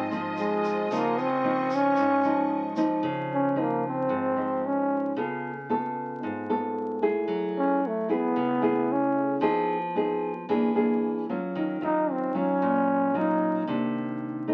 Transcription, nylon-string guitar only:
0.00 0.88 G#2 medium
0.11 0.87 F3 soft
0.11 0.87 C4 medium
0.11 0.87 D#4 medium
0.90 1.94 C#3 medium
0.90 1.25 F3 medium
0.90 1.25 C4 medium
0.90 1.25 D#4 medium
1.44 1.97 F3 medium
1.44 1.97 C4 medium
1.44 1.97 D#4 medium
1.97 3.01 G#2 medium
2.24 2.73 F3 medium
2.24 2.73 D#4 medium
2.76 3.54 F3 medium
2.76 3.54 C4 medium
2.76 3.54 D#4 medium
3.03 4.07 C#3 medium
3.55 4.32 F3 medium
3.55 4.32 C4 medium
3.55 4.32 D#4 medium
4.09 5.13 G#2 medium
4.36 5.12 F3 medium
4.36 5.12 D#4 medium
5.17 6.20 C#3 medium
5.17 5.51 B3 medium
5.17 5.51 F4 medium
5.17 5.51 A4 medium
5.69 6.45 B3 medium
5.69 6.45 F4 medium
5.69 6.45 A4 medium
6.23 7.26 G#2 medium
6.49 6.98 B3 medium
6.49 6.98 F4 soft
6.49 6.98 A4 medium
7.02 7.78 A3 medium
7.02 7.78 E4 medium
7.02 7.78 G#4 medium
7.28 8.32 F#3 medium
8.08 8.57 A3 medium
8.08 8.58 E4 medium
8.08 8.58 G#4 medium
8.36 9.39 C#3 medium
8.62 9.37 A3 medium
8.62 9.38 E4 medium
8.62 9.38 G#4 medium
9.41 10.45 F3 medium
9.41 9.75 B3 medium
9.41 9.76 D#4 medium
9.41 9.76 G#4 medium
9.95 10.31 B3 medium
9.95 10.31 D#4 medium
9.95 10.31 G#4 medium
10.49 11.29 E3 medium
10.49 10.71 A#3 medium
10.49 10.71 D4 medium
10.49 10.71 G#4 medium
10.75 11.24 A#3 medium
10.75 11.24 D4 medium
10.75 11.24 G#4 medium
11.29 11.80 F#3 medium
11.29 11.80 C#4 medium
11.29 11.81 F4 medium
11.55 12.59 D#3 medium
11.81 12.30 F#3 medium
11.81 12.30 C#4 medium
11.81 12.30 F4 medium
12.34 13.10 F#3 medium
12.34 13.10 C#4 medium
12.34 13.10 F4 medium
12.62 13.65 A#2 medium
13.14 13.63 F#3 medium
13.14 13.63 C#4 medium
13.14 13.63 F4 medium
13.67 14.53 C3 medium
13.67 14.43 D#3 medium
13.67 14.43 A#3 medium
13.67 14.43 D4 medium
14.48 14.53 A3 medium
14.48 14.53 D#4 medium

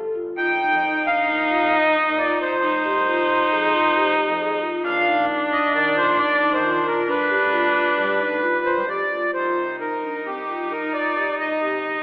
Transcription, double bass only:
0.00 0.13 G1 medium
0.16 0.36 A1 medium
0.38 0.58 A#1 medium
0.72 0.92 F2 medium
1.28 1.58 A#2 medium
1.62 1.82 F2 medium
1.84 1.94 A#1 medium
2.07 2.27 A#2 medium
2.62 2.82 F1 medium
2.96 3.16 C2 medium
3.50 3.81 F2 medium
3.84 4.04 C2 medium
4.07 4.17 F1 medium
4.29 4.48 F2 medium
4.85 5.04 D#2 medium
5.19 5.38 A#1 medium
5.73 6.03 D#3 medium
6.06 6.26 A#1 medium
6.29 6.39 D#2 medium
6.52 6.71 D#3 loud
7.08 7.27 G2 medium
7.42 7.61 D2 medium
7.97 8.27 G3 medium
8.31 8.51 D2 medium
8.54 8.64 G2 medium
8.76 8.87 G3 medium
8.88 9.09 F2 medium
9.11 9.32 D2 medium
9.34 9.44 C2 medium
9.56 9.97 C3 medium
10.02 10.53 C2 medium
10.59 10.80 G2 medium
11.17 11.37 G2 medium
11.39 11.59 A#1 medium
11.62 11.72 C3 medium
11.84 12.02 A#1 medium

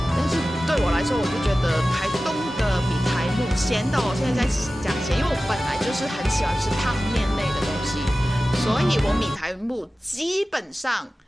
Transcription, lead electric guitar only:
0.12 0.31 C#5 medium
0.34 0.54 B4 medium
0.57 1.20 B4 medium
1.25 1.71 D5 medium
1.71 2.12 C#5 medium
2.15 2.58 B4 medium
2.59 3.24 B4 medium
3.28 3.71 F#4 medium
4.89 5.10 F#4 medium
5.12 5.35 E4 medium
5.37 5.58 G4 medium
5.58 5.79 A4 medium
5.81 6.26 G4 medium
6.26 6.73 A4 medium
6.73 6.93 B4 medium
6.94 7.16 B4 medium
7.16 7.40 D5 loud
7.41 7.62 C#5 medium
7.63 7.85 B4 medium
7.86 8.55 B4 medium
8.55 9.00 D5 medium
9.01 9.37 C#5 medium

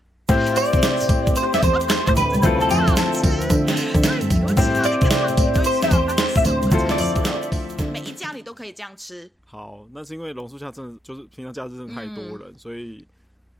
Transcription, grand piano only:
0.29 2.39 C4 medium
0.29 2.40 E4 medium
0.29 2.40 G4 medium
0.29 2.40 C5 medium
2.43 4.53 C4 medium
2.43 4.54 E4 medium
2.43 4.54 F4 medium
2.43 4.54 A4 medium
4.57 6.68 C4 medium
4.57 6.68 E4 medium
4.57 6.68 G4 medium
4.57 6.69 C5 medium
6.71 8.82 C4 medium
6.71 8.82 E4 medium
6.71 8.83 F4 medium
6.71 8.30 A4 medium
8.51 8.59 G4 medium
8.51 8.59 C5 medium
8.60 8.77 C5 medium
8.60 8.77 F5 medium
8.78 9.03 A4 medium
8.78 9.03 D5 medium

